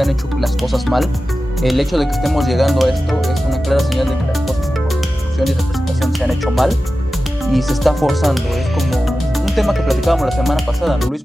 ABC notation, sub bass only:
X:1
M:4/4
L:1/16
Q:"Swing 16ths" 1/4=108
K:Em
V:1 name="Sub bass" clef=bass
B,,,8- B,,,2 F,,,6 | E,,8 D,,8 | D,,6- D,, E,,6- E,, C,,2- | C,,3 G,,,6 z E,,6 |
B,,,8 z2 B,,,4 B,,,2 |]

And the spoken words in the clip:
han hecho las cosas mal. El hecho de que estemos llegando a esto es una clara señal de que las cosas en cuanto a inclusión y representación se han hecho mal y se está forzando. Es como un tema que platicábamos la semana pasada, ¿no, Luis?